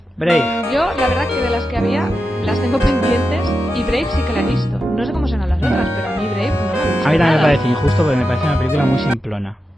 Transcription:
0.30 0.60 D#4 medium
0.30 0.60 A#4 medium
0.30 0.61 C#5 medium
0.30 0.60 F5 loud
0.63 0.74 C#4 medium
0.63 0.74 G4 medium
0.63 0.74 A#4 medium
0.63 0.74 D#5 medium
0.73 1.07 D#2 medium
0.73 0.96 A#3 medium
0.73 0.96 D#4 medium
0.73 0.96 G4 medium
0.73 0.96 C#5 medium
0.97 1.28 A#3 medium
0.97 1.28 D#4 medium
0.97 1.28 G4 medium
0.97 1.28 C5 medium
1.07 1.41 F2 medium
1.29 1.73 G3 medium
1.29 1.72 C#4 medium
1.29 1.72 D#4 medium
1.29 1.72 A#4 medium
1.41 1.75 D#2 medium
1.75 2.08 G2 medium
1.75 2.10 D#3 medium
1.75 2.10 G3 medium
1.75 2.10 A#3 medium
1.75 2.10 A#3 soft
1.75 2.10 C#4 medium
1.75 2.10 C#4 soft
1.75 2.10 D#4 soft
1.75 2.10 F4 medium
1.75 2.10 G4 medium
2.09 2.42 G#2 medium
2.09 2.44 F#3 medium
2.09 2.44 C4 medium
2.09 2.44 D#4 medium
2.09 2.44 G#4 medium
2.43 2.76 F#2 medium
2.43 2.76 F#3 medium
2.43 2.64 G#3 soft
2.43 2.64 A#3 soft
2.43 2.64 C4 soft
2.43 2.76 C4 medium
2.43 2.76 D#4 medium
2.43 2.64 D#4 soft
2.43 2.64 F#4 medium
2.43 2.76 G#4 medium
2.77 3.09 F#2 medium
2.77 2.98 G#3 medium
2.77 2.98 D#4 medium
2.77 2.98 F#4 medium
2.77 2.99 C5 medium
3.01 3.44 G#3 medium
3.01 3.32 G#3 medium
3.01 3.44 A#3 soft
3.01 3.44 C4 soft
3.01 3.32 D#4 medium
3.01 3.44 D#4 soft
3.01 3.32 F#4 medium
3.01 3.32 C5 medium
3.01 3.44 F5 medium
3.10 3.44 F2 medium
3.34 3.68 A#3 medium
3.34 3.68 D#4 medium
3.34 3.66 G4 medium
3.34 3.68 C#5 medium
3.45 3.78 D#2 medium
3.45 3.65 G3 medium
3.45 3.65 A#3 soft
3.45 3.66 C#4 soft
3.45 3.65 D#4 soft
3.45 3.66 F4 medium
3.67 4.01 C#4 medium
3.67 4.00 G4 medium
3.67 4.01 A#4 medium
3.67 4.01 D#5 medium
3.78 3.90 D2 medium
3.90 4.01 C#2 medium
4.01 4.12 A#1 medium
4.01 4.66 C#4 medium
4.01 4.65 G4 medium
4.01 4.66 A#4 medium
4.01 4.65 D#5 medium
4.13 4.46 D#2 medium
4.35 4.46 G3 medium
4.35 4.46 A#3 medium
4.35 4.46 C#4 medium
4.35 4.46 D#4 medium
4.35 4.46 F4 medium
4.48 4.80 B1 medium
4.81 5.14 A#1 medium
4.81 5.32 G#3 medium
4.81 5.32 A#3 soft
4.81 5.32 C4 medium
4.81 5.32 C#4 medium
4.81 5.32 F4 medium
5.14 5.47 C#2 medium
5.49 5.82 D#2 medium
5.63 5.71 F#5 medium
5.70 5.81 G3 medium
5.70 5.81 A#3 medium
5.70 5.81 C#4 medium
5.70 5.81 D#4 medium
5.70 6.05 D#4 medium
5.70 5.81 F4 medium
5.70 6.04 A#4 medium
5.70 6.05 C#5 medium
5.70 6.05 G5 medium
5.82 6.03 G2 medium
6.04 6.17 C#4 medium
6.04 6.17 G4 medium
6.04 6.17 A#4 medium
6.04 6.17 F5 medium
6.04 muted upright bass stroke soft
6.16 6.49 G#2 medium
6.16 6.39 C4 medium
6.16 6.38 F#4 medium
6.16 6.39 G#4 medium
6.16 6.39 D#5 medium
6.39 6.71 G#3 medium
6.39 6.71 D#4 medium
6.39 6.71 F#4 medium
6.39 6.73 C#5 medium
6.50 6.83 F2 medium
6.72 7.15 G#3 medium
6.72 7.15 D#4 medium
6.72 7.15 F#4 medium
6.72 7.15 C5 medium
6.83 7.17 F#2 medium
6.83 7.04 G#3 soft
6.83 7.04 A#3 soft
6.83 7.04 C4 soft
6.83 7.04 D#4 soft
6.83 7.04 F#4 soft
7.18 7.51 A#2 medium
7.18 7.50 G#3 medium
7.18 7.50 D#4 medium
7.18 7.50 F#4 medium
7.18 7.52 A#4 medium
7.39 7.51 G#3 medium
7.39 7.51 A#3 soft
7.39 7.51 B3 medium
7.39 7.51 D#4 soft
7.39 7.51 F#4 medium
7.51 7.85 G#2 medium
7.51 7.84 G#3 medium
7.51 7.84 D#4 medium
7.51 7.84 F#4 medium
7.51 7.84 B4 medium
7.85 8.06 G2 medium
7.85 8.17 G#3 medium
7.85 8.17 D#4 medium
7.85 8.17 F#4 medium
7.85 8.17 B4 medium
8.08 muted upright bass stroke soft
8.20 8.53 F#2 medium
8.20 8.40 B3 medium
8.20 8.40 F#4 medium
8.20 8.40 G#4 medium
8.20 8.40 D#5 medium
8.41 8.65 B3 medium
8.41 8.65 F#4 medium
8.41 8.65 G#4 medium
8.41 8.65 D#5 medium
8.54 8.87 F2 medium
8.68 8.77 D#5 medium
8.74 9.14 G3 medium
8.74 9.14 A#3 medium
8.74 9.14 C#4 medium
8.74 9.08 D#4 medium
8.74 9.14 D#4 medium
8.74 9.14 F4 medium
8.74 9.09 A#4 medium
8.74 9.08 C#5 medium
8.74 9.09 F5 medium
8.88 9.14 D#2 medium
9.10 9.14 D#4 medium
9.10 9.14 A#4 medium
9.10 9.14 C#5 medium
9.10 9.14 G5 medium

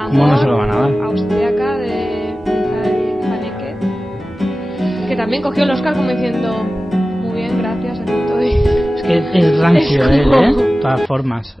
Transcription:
0.00 0.29 G#1 medium
0.00 0.31 G#2 medium
0.00 0.11 B3 medium
0.00 0.11 E4 medium
0.00 0.11 G#4 medium
0.14 0.69 A3 medium
0.14 0.69 D#4 medium
0.14 0.69 G#4 soft
0.33 1.10 B1 medium
0.33 1.09 B2 medium
0.72 1.27 A3 soft
0.72 1.27 D#4 soft
0.72 1.27 G#4 medium
1.10 1.85 F#2 medium
1.10 1.28 F#2 medium
1.29 1.84 F#2 medium
1.29 1.84 A3 medium
1.29 1.85 D#4 medium
1.29 1.85 G#4 medium
1.87 2.64 E2 medium
1.87 2.63 E3 medium
1.87 2.26 G#3 medium
1.87 2.27 D#4 medium
1.87 2.27 F#4 medium
2.45 2.81 G#3 medium
2.45 2.81 D#4 medium
2.45 2.81 F#4 medium
2.64 2.83 B1 medium
2.64 3.40 B2 medium
2.84 3.38 B1 medium
2.84 3.20 G#3 medium
2.84 3.20 D#4 medium
2.84 3.20 F#4 medium
3.22 3.77 G3 medium
3.22 3.78 B3 medium
3.22 3.78 C#4 medium
3.42 4.19 A1 medium
3.42 4.18 A2 medium
3.81 4.19 G3 soft
3.81 4.20 B3 soft
3.81 4.20 C#4 medium
4.19 4.37 E2 medium
4.19 4.95 E3 medium
4.38 4.92 E2 medium
4.38 4.75 G3 medium
4.38 4.75 B3 medium
4.38 4.75 C#4 medium
4.78 5.52 F#3 medium
4.78 5.52 B3 medium
4.78 5.52 D#4 medium
4.96 5.76 G#1 medium
4.96 5.72 G#2 medium
5.55 5.91 F#3 medium
5.55 5.91 B3 medium
5.55 5.91 D#4 medium
5.74 5.92 D#2 medium
5.74 6.50 D#3 medium
5.93 6.47 D#2 medium
5.93 6.29 F#3 medium
5.93 6.29 B3 medium
5.93 6.30 D#4 medium
6.33 6.87 F#3 medium
6.33 6.88 C4 medium
6.52 7.29 G#1 medium
6.52 7.27 G#2 medium
6.91 7.46 F#3 medium
6.91 7.46 A3 medium
6.91 7.46 C4 medium
7.29 7.47 D#2 medium
7.29 8.05 D#3 medium
7.49 8.02 D#2 medium
7.49 8.03 F#3 medium
7.49 8.04 A3 medium
7.49 8.04 C4 medium
8.07 8.83 C#2 medium
8.07 8.82 C#3 medium
8.07 8.45 B3 medium
8.07 8.45 E4 medium
8.07 8.45 G#4 medium
8.65 9.00 B3 medium
8.65 9.00 E4 medium
8.65 9.00 G#4 medium
8.83 9.01 G#1 medium
8.83 9.59 G#2 medium
9.03 9.57 G#1 medium
9.03 9.38 B3 medium
9.03 9.39 E4 medium
9.03 9.39 G#4 medium
9.42 9.58 B3 medium
9.42 9.58 E4 medium
9.42 9.58 G#4 medium
9.60 10.38 C#2 medium
9.60 10.36 C#3 medium
9.60 9.86 B3 medium
9.60 9.86 E4 medium
9.60 9.86 G#4 medium
9.99 10.38 B3 medium
9.99 10.38 E4 medium
9.99 10.38 G#4 medium
10.38 10.56 G#1 loud
10.38 11.05 G#2 medium
10.58 11.05 G#1 medium
10.58 10.93 B3 medium
10.58 10.93 E4 medium
10.58 10.94 G#4 medium
10.96 11.05 B3 medium
10.96 11.05 E4 medium
10.96 11.05 G#4 medium

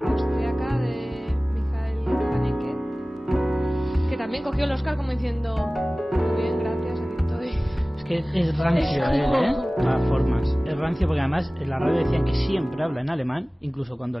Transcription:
0.00 1.12 F#3 medium
0.00 0.28 E4 soft
0.00 0.27 A4 medium
0.05 0.61 C#2 medium
0.05 1.13 B3 medium
0.05 1.14 C#4 medium
0.05 1.15 D#4 medium
0.11 1.16 G#4 medium
0.70 0.85 B1 medium
1.10 muted upright bass stroke soft
1.28 2.27 C#2 medium
2.06 2.87 F#3 medium
2.06 2.88 B3 medium
2.06 2.89 C#4 medium
2.12 2.90 D#4 medium
2.12 2.18 F#4 medium
2.20 2.94 G#4 medium
2.32 2.47 B1 medium
3.28 3.86 C#2 medium
3.28 4.37 F#3 medium
3.28 4.38 B3 medium
3.28 4.38 C#4 medium
3.34 4.39 D#4 medium
3.34 4.40 B4 medium
3.94 4.09 D#2 medium
4.35 muted upright bass stroke soft
4.53 5.52 C#2 loud
5.56 5.91 D#2 medium
5.56 5.74 D#5 medium
5.56 5.73 G#5 medium
5.75 5.96 C#5 medium
5.75 5.96 F#5 medium
5.98 6.36 G#4 soft
5.98 6.35 C#5 medium
6.12 7.05 E2 medium
6.12 7.43 F#3 medium
6.12 7.44 B3 medium
6.12 7.45 D4 medium
6.17 7.46 E4 medium
6.17 7.47 A4 loud
7.19 7.34 E2 loud
7.59 muted upright bass stroke soft
7.77 8.76 D2 medium
8.59 8.80 B4 medium
8.59 8.80 E5 medium
8.80 8.96 E2 medium
8.80 8.98 C#5 medium
8.80 8.98 F#5 medium
8.99 9.20 D5 medium
8.99 9.20 G#5 medium
9.22 9.39 C#5 medium
9.22 9.38 F#5 medium
9.40 9.61 B4 medium
9.40 9.61 E5 medium
9.62 9.83 A4 soft
9.62 10.00 D5 medium
9.77 10.34 B1 loud
9.77 10.85 F#3 medium
9.77 10.86 B3 medium
9.77 10.87 C#4 medium
9.82 10.88 E4 medium
9.82 10.89 A4 medium
10.43 10.58 C#2 medium
10.83 muted upright bass stroke soft
11.01 12.00 E2 medium
11.79 12.60 F#3 medium
11.79 12.61 B3 medium
11.79 12.62 C#4 medium
11.85 12.63 E4 medium
11.85 12.64 G#4 medium
12.05 12.40 B1 medium

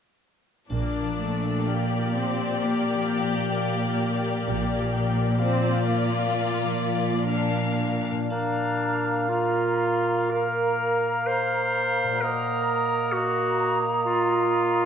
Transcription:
0.70 1.62 A#1 soft
0.70 4.46 A#2 soft
0.70 4.43 A#2 soft
0.70 1.15 A#3 soft
0.70 1.62 D4 soft
0.70 5.35 D5 soft
0.70 triangle soft
1.02 2.93 F3 soft
1.20 1.66 A3 soft
1.34 2.29 D5 soft
1.65 2.15 A#3 soft
1.65 5.39 G4 soft
1.65 3.55 F5 soft
1.98 3.85 F4 soft
2.15 2.63 C4 soft
2.30 3.23 D5 soft
2.62 6.33 A#3 soft
2.62 3.55 A#3 soft
2.94 4.77 F3 soft
3.24 4.16 D5 soft
3.56 5.36 A#3 soft
3.56 5.38 F5 soft
3.87 5.69 F4 soft
4.17 5.07 D5 soft
4.46 5.35 A#1 soft
4.46 8.04 A#2 soft
4.46 8.10 A#2 soft
4.78 6.63 F3 soft
5.08 6.01 D5 soft
5.39 5.86 C4 soft
5.39 7.29 F4 soft
5.39 7.25 D5 soft
5.39 7.28 F5 soft
5.71 7.61 F4 soft
5.87 7.26 A#3 soft
6.02 6.96 D5 soft
6.34 8.15 A#3 soft
6.64 10.54 F3 soft
6.97 7.95 D5 soft
7.28 8.08 A#3 soft
7.28 8.07 D4 soft
7.28 11.19 F5 soft
7.28 8.08 F5 soft
7.62 8.19 F4 soft
7.96 8.23 D5 soft
8.11 12.01 A#2 soft
8.16 12.06 A#3 soft
8.20 12.10 F4 soft
8.25 12.15 D5 soft
8.29 12.19 A#3 soft
8.29 9.30 D4 soft
8.29 9.26 F5 soft
8.29 9.25 A#5 soft
8.29 triangle soft
9.29 10.32 F4 soft
9.29 10.30 F5 soft
9.29 10.29 A#5 soft
10.31 11.28 A#4 medium
10.31 12.25 F5 soft
10.31 12.20 A#5 soft
11.27 12.23 C5 medium
12.04 14.85 A#2 soft
12.08 14.85 A#3 soft
12.13 14.85 F#4 soft
12.18 13.14 A#4 medium
12.18 14.85 D#5 soft
12.23 14.85 A#3 soft
12.23 13.15 D#5 soft
12.23 13.13 A#5 soft
13.12 13.89 F#4 medium
13.12 14.85 D#5 soft
13.12 14.85 A#5 soft
14.06 14.85 F4 medium

